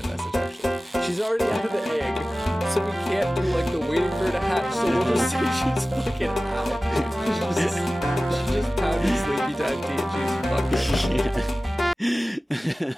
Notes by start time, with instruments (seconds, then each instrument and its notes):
0.03 upright bass F2, cowbell, high conga, short guiro, maracas
0.19 grand piano B5, cowbell, short guiro, maracas
0.34 upright bass F2, grand piano F4 G4 C5, cowbell, high conga, long guiro, maracas
0.64 upright bass F2, grand piano F4 G4 C5, cowbell, high conga, long guiro, maracas
0.94 upright bass F2, grand piano F4 G4 C5, cowbell, high conga, long guiro, maracas
1.39 upright bass F2, trombone section G2 G3, grand piano F4 G4 C5, cowbell, high conga, long guiro, maracas
1.55 grand piano G3 G4 G5, cowbell, high conga, long guiro
1.70 grand piano A#3 A#4 D5, high conga
1.85 trombone section A#2 A#3, cowbell, high conga, short guiro
2.00 upright bass D2, trombone section A#2 A#3, grand piano G3 G4 G5, high conga, short guiro
2.15 cowbell, high conga, long guiro
2.31 trombone section A2 A3, grand piano G3 G4 D5, high conga
2.46 upright bass F2, cowbell, high conga, short guiro
2.61 trombone section G2 G3, grand piano C4 C5 F5, cowbell, short guiro
2.76 cowbell, high conga, long guiro
2.91 trombone section F3 F4, grand piano G3 G4 G5, high conga
3.06 cowbell, high conga, short guiro
3.21 upright bass C2, grand piano C4 C5 F5, cowbell, high conga, short guiro
3.36 cowbell, high conga, low conga, long guiro
3.51 grand piano C4 C5 F5, high conga
3.66 upright bass G1, cowbell, high conga, short guiro
3.81 grand piano A#3 A#4 D5, high conga, short guiro
3.96 trombone section F3 F4, grand piano G3 G4 G5, cowbell, high conga, long guiro
4.11 grand piano A#3 A#4 D5, high conga
4.26 trombone section G2 G3, cowbell, high conga, short guiro
4.41 upright bass D2, grand piano G3 G4 G5, high conga, short guiro
4.56 trombone section C3 C4, cowbell, high conga, long guiro
4.71 trombone section A#2 A#3, grand piano A#3 A#4 D5, high conga
4.86 upright bass F2, cowbell, high conga, short guiro
5.01 trombone section D3 D4, grand piano C4 C5 F5, cowbell, high conga, short guiro
5.16 trombone section C3 C4, cowbell, high conga, long guiro
5.31 trombone section C3 C4, grand piano G3 G4 G5, high conga
5.46 cowbell, high conga, short guiro
5.61 upright bass C2, grand piano C4 C5 F5, cowbell, high conga, short guiro
5.76 cowbell, high conga, low conga, long guiro
5.91 grand piano C4 C5 F5, high conga, low conga
6.06 upright bass G1, cowbell, high conga, short guiro
6.21 trombone section G2 G3, grand piano A#3 A#4 D5, high conga, short guiro
6.36 grand piano G3 G4 G5, cowbell, high conga, long guiro, maracas
6.51 grand piano A#3 A#4 D5, high conga
6.66 trombone section A#2 A#3, cowbell, high conga, short guiro, maracas
6.81 upright bass D2, trombone section A#2 A#3, grand piano G3 G4 G5, high conga, short guiro, maracas
6.96 cowbell, high conga, long guiro, maracas
7.11 trombone section A2 A3, grand piano G3 G4 D5, high conga, maracas
7.26 upright bass F2, cowbell, high conga, short guiro, maracas
7.41 trombone section G2 G3, grand piano C4 C5 F5, cowbell, high conga, short guiro, maracas
7.56 cowbell, high conga, long guiro, maracas
7.71 trombone section F3 F4, grand piano G3 G4 G5, high conga
7.87 cowbell, high conga, short guiro, maracas
8.01 upright bass C2, saxophone section D3, grand piano C4 C5 F5, cowbell, high conga, short guiro, maracas
8.16 saxophone section C3, cowbell, high conga, low conga, long guiro, maracas
8.32 grand piano C4 C5 F5, high conga, low conga, maracas
8.47 upright bass G1, saxophone section C3, cowbell, high conga, short guiro, maracas
8.62 grand piano A#3 A#4 D5, high conga, short guiro, maracas
8.77 trombone section F3 F4, grand piano G3 G4 G5, cowbell, high conga, long guiro, maracas
8.92 grand piano A#3 A#4 D5, high conga, maracas
9.07 trombone section G2 G3, cowbell, high conga, short guiro, maracas
9.22 upright bass D2, grand piano G3 G4 G5, high conga, short guiro, maracas
9.37 trombone section C3 C4, cowbell, high conga, long guiro, maracas
9.53 grand piano A#3 A#4 D5, high conga
9.58 trombone section G2 G3
9.68 upright bass F2, trombone section F3 F4, cowbell, high conga, short guiro, maracas
9.83 trombone section G2 G3, grand piano C4 C5 F5, cowbell, high conga, short guiro, maracas
9.98 cowbell, high conga, long guiro, maracas
10.13 saxophone section C3, grand piano G3 G4 G5, high conga
10.28 cowbell, high conga, short guiro, maracas
10.43 upright bass C2, saxophone section F3, grand piano C4 C5 F5, cowbell, high conga, short guiro, maracas
10.57 cowbell, low conga, long guiro, maracas
10.63 saxophone section C3
10.73 saxophone section A#2, grand piano C4 C5 F5, high bongo, low conga
10.88 upright bass G1, saxophone section C3, cowbell, low conga, short guiro, maracas
10.93 low bongo
11.03 grand piano A#3 A#4 D5, low bongo, low conga, short guiro, maracas
11.18 grand piano G3 G4 G5, cowbell, high conga, long guiro, maracas
11.33 grand piano A#3 A#4 D5, high conga, maracas
11.48 cowbell, high conga, short guiro, maracas
11.63 upright bass D2, grand piano G3 G4 G5, high conga, short guiro, maracas
11.79 trumpet F4, cowbell, high conga, long guiro, maracas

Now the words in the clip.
message actually. She's already out of the egg, so we can't do like the waiting for her to hatch. So we'll just say she's fucking out, dude. She's just she just pounded sleepy time tea and she's fucked right yeah.